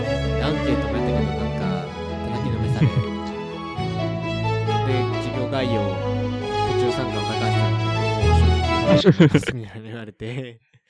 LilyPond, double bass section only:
\new Staff \with { instrumentName = "Double bass section" } { \clef bass \time 4/4 \key e \mixolydian \tempo 4 = 135 cis,4 cis,4 d,4 d,4 | e,4 e,4 e,4 e,4 | a,,4 a,,4 a,,4 a,,4 | gis,,4 gis,,4 gis,,4 gis,,4 |
a,,4 a,,4 e,,4 e,,4 | }